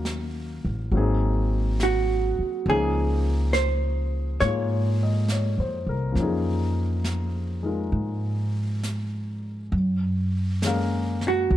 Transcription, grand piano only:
0.00 0.90 F#3 soft
0.00 0.92 A#3 soft
0.00 0.94 C#4 soft
0.00 0.94 D#4 soft
0.00 0.96 F5 soft
0.92 2.66 F#3 soft
0.92 2.67 A#3 soft
0.92 2.68 C4 soft
0.92 2.67 D#4 soft
0.97 2.68 G#4 medium
2.68 6.11 F3 medium
2.68 4.40 A#3 soft
2.68 6.16 C#4 soft
2.68 6.18 D#4 soft
2.68 6.18 G#4 medium
4.42 6.18 G#3 soft
4.42 6.13 A#3 soft
4.42 6.18 F4 soft
5.03 5.47 D#5 soft
5.32 5.87 C#5 soft
5.60 6.05 C5 soft
5.89 6.34 A#4 soft
6.12 9.71 F3 soft
6.12 9.72 A#3 soft
6.18 9.74 C#4 soft
6.18 7.62 D#4 soft
6.22 9.76 G#4 soft
7.63 9.73 G#3 soft
7.63 9.73 D#4 soft
7.63 9.74 F4 soft
7.63 9.74 A#4 soft
10.62 11.56 G#3 soft
10.62 11.56 A#3 soft
10.62 11.56 C#4 soft
10.62 11.56 F5 soft
10.67 11.56 A#4 medium

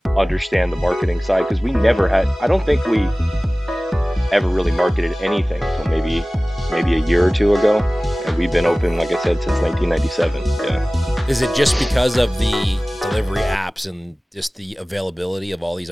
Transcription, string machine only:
0.05 1.73 G#4 medium
0.05 3.88 E5 medium
0.05 1.73 B5 medium
1.75 5.58 B4 medium
1.75 3.90 D#6 medium
3.92 5.60 G#5 medium
3.92 5.60 D6 medium
5.62 9.45 G#4 medium
5.62 7.77 F#5 medium
5.62 7.77 C#6 medium
7.79 11.63 E5 medium
7.79 9.47 B5 medium
9.49 13.32 B4 medium
9.49 11.64 D#6 medium
11.67 13.34 G#5 medium
11.67 13.34 D6 medium
13.36 13.55 G#4 medium
13.36 13.55 F#5 medium
13.36 13.55 C#6 medium

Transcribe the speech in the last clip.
understand the marketing side because we never had, I don't think we ever really marketed anything until maybe, maybe a year or two ago. And we've been oh, open, like I said, since 1997. Yeah. Is it just because of the delivery apps and just the availability of all these